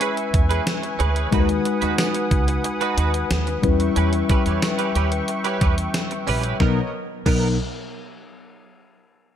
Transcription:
Already playing: tine electric piano G#3 C#4 E4 B4, analog synth pad B4 E5 G#5 C#6
0.00 clean electric guitar C#4 G#4 B4, closed hi-hat
0.17 muted clean electric guitar stroke, closed hi-hat
0.33 upright bass E2, muted clean electric guitar stroke, kick, closed hi-hat
0.49 clean electric guitar C#4 G#4 B4, closed hi-hat
0.67 snare, closed hi-hat, tambourine
0.83 muted clean electric guitar stroke, closed hi-hat
0.99 upright bass D2, clean electric guitar C#4 G#4 B4, closed hi-hat
1.15 clean electric guitar C#4 G#4 B4, closed hi-hat
1.31 upright bass D#2, tine electric piano G#3 D#4 F#4 A#4, clean electric guitar D#4 F#4 B4, analog synth pad F#5 D#6, kick, closed hi-hat
1.40 tine electric piano B4
1.48 muted clean electric guitar stroke, closed hi-hat
1.65 muted clean electric guitar stroke, closed hi-hat
1.81 upright bass D#2, clean electric guitar D#4 F#4 B4, closed hi-hat
1.98 snare, closed hi-hat, tambourine
2.15 muted clean electric guitar stroke, closed hi-hat
2.31 upright bass C#2, kick, closed hi-hat
2.48 muted clean electric guitar stroke, closed hi-hat
2.64 muted clean electric guitar stroke, closed hi-hat
2.81 clean electric guitar D#4 F#4 B4, closed hi-hat
2.97 upright bass D#2, clean electric guitar D#4 F#4 B4, closed hi-hat
3.14 muted clean electric guitar stroke, closed hi-hat
3.30 upright bass D#2, muted clean electric guitar stroke, snare, closed hi-hat, tambourine
3.47 muted clean electric guitar stroke, closed hi-hat
3.62 upright bass E2, tine electric piano G3 C#4 E4 B4, analog synth pad E5 G5 C#6, kick, closed hi-hat
3.80 muted clean electric guitar stroke, closed hi-hat
3.96 upright bass E2, clean electric guitar C#4 G4 B4, closed hi-hat
4.13 muted clean electric guitar stroke, closed hi-hat
4.29 clean electric guitar C#4 G4 B4, kick, closed hi-hat
4.46 upright bass E2, clean electric guitar C#4 G4 B4, closed hi-hat
4.62 muted clean electric guitar stroke, snare, closed hi-hat, tambourine
4.78 clean electric guitar C#4 G4 B4, closed hi-hat
4.95 upright bass D#2, clean electric guitar C#4 G4 B4, closed hi-hat
5.12 muted clean electric guitar stroke, closed hi-hat
5.28 muted clean electric guitar stroke, closed hi-hat
5.44 clean electric guitar C#4 G4 B4, closed hi-hat
5.61 upright bass E2, clean electric guitar C#4 G4 B4, kick, closed hi-hat
5.78 muted clean electric guitar stroke, closed hi-hat
5.94 muted clean electric guitar stroke, snare, closed hi-hat, tambourine
6.11 muted clean electric guitar stroke, closed hi-hat
6.27 upright bass A#1, clean electric guitar C#4 G4 B4, open hi-hat
6.43 clean electric guitar C#4 G4 B4, closed hi-hat
6.60 upright bass B1, analog synth pad B2 B3 A#4 C#5 D#5, tine electric piano F#3 B3 D#4 A#4, clean electric guitar B3 D#4 A#4, kick, snare
7.26 upright bass B1, tine electric piano F#3 B3 D#4 A#4, clean electric guitar B3 D#4 A#4, kick, crash

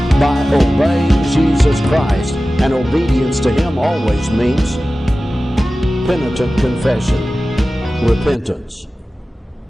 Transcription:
Already playing: overdriven electric guitar A#2 F3 A#3 C#4 F4 A#4, clean electric guitar F3 C#4 F4, lead electric guitar F4
0.10 picked electric bass C#2, clean electric guitar G#3, overdriven electric guitar G#3 C#4 F4 G#4, lead electric guitar C#4, kick, hi-hat pedal, ride
0.35 overdriven electric guitar G#3 C#4 F4 G#4, clean electric guitar C#4, open hi-hat
0.48 picked electric bass D#2
0.59 clean electric guitar F4, kick, snare, hi-hat pedal, ride
0.72 overdriven electric guitar C#3 G#3 C#4 F4 G#4
0.84 picked electric bass F2, clean electric guitar C#4, open hi-hat
1.09 picked electric bass C#2, overdriven electric guitar G#3 C#4 F4 G#4, clean electric guitar G#3, kick, snare
1.22 snare
1.34 picked electric bass B1, overdriven electric guitar C#3 G#3 C#4 F4 G#4, clean electric guitar F4, high tom
1.60 picked electric bass A#1, clean electric guitar C#4, lead electric guitar F4, kick, mid tom
1.72 overdriven electric guitar C#3 G#3 C#4 F4 G#4, mid tom
1.84 picked electric bass B1, clean electric guitar G#3, floor tom
1.97 floor tom
2.09 picked electric bass C#2, overdriven electric guitar C#3 G#3 B3 F4 G#4, clean electric guitar F3, lead electric guitar G#4, kick, closed hi-hat
2.33 clean electric guitar B3
2.46 picked electric bass D#2
2.58 clean electric guitar C#4, kick, snare, closed hi-hat
2.83 picked electric bass C#2, overdriven electric guitar G#3 B3 F4 G#4, clean electric guitar B3, lead electric guitar A#4
3.08 picked electric bass C#3, clean electric guitar C#4, lead electric guitar G#4, kick, closed hi-hat
3.21 overdriven electric guitar B3 F4 G#4
3.33 picked electric bass C#2, overdriven electric guitar G#3 B3 F4 G#4, clean electric guitar B3
3.57 picked electric bass F2, overdriven electric guitar G#3 B3 F4 G#4, clean electric guitar C#4, lead electric guitar A#4, kick, snare, closed hi-hat
3.82 picked electric bass G#2, overdriven electric guitar G#3 B3 F4 G#4, clean electric guitar G#4, lead electric guitar B4
4.06 picked electric bass C#2, overdriven electric guitar C#3 G#3 B3 F4 G#4, clean electric guitar F3, kick, closed hi-hat
4.33 clean electric guitar B3
4.46 picked electric bass D#2
4.57 clean electric guitar C#4, kick, snare, closed hi-hat
4.80 picked electric bass C#2, overdriven electric guitar G#3 B3 F4 G#4, clean electric guitar B3
5.07 picked electric bass G#1, clean electric guitar C#4, kick, closed hi-hat
5.19 overdriven electric guitar B3 F4 G#4
5.32 picked electric bass B1, overdriven electric guitar G#3 B3 F4 G#4, clean electric guitar B3
5.57 picked electric bass C#2, overdriven electric guitar G#3 B3 F4 G#4, clean electric guitar C#4, lead electric guitar F#4, kick, snare, closed hi-hat
5.82 picked electric bass B1, clean electric guitar F#3, overdriven electric guitar F#3 B3 D#4 A#4, kick
6.07 overdriven electric guitar B2 D#3 F#3 B3 D#4 A#4, clean electric guitar F#3, lead electric guitar A#4, closed hi-hat
6.33 clean electric guitar A#3
6.46 picked electric bass C#2
6.58 clean electric guitar C#4, kick, snare, closed hi-hat
6.70 clean electric guitar D#4
6.82 picked electric bass B1, overdriven electric guitar F#3 B3 D#4 A#4, clean electric guitar A#3, lead electric guitar B4
7.07 picked electric bass B2, clean electric guitar D#4, lead electric guitar G#4, kick, closed hi-hat
7.20 overdriven electric guitar F#3 B3 D#4 A#4
7.32 picked electric bass B2, overdriven electric guitar F#3 B3 D#4 A#4
7.57 picked electric bass B1, overdriven electric guitar F#3 B3 D#4 A#4, clean electric guitar D#4, lead electric guitar A#4, kick, snare, closed hi-hat
7.82 picked electric bass D#2, overdriven electric guitar F#3 B3 D#4, clean electric guitar F#4, lead electric guitar B4
7.86 overdriven electric guitar A#4
8.07 picked electric bass B1, overdriven electric guitar B2 D#3 F#3 B3 D#4, clean electric guitar F#3, kick, closed hi-hat
8.33 open hi-hat

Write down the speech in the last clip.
by obeying Jesus Christ. And obedience to Him always means penitent confession, repentance.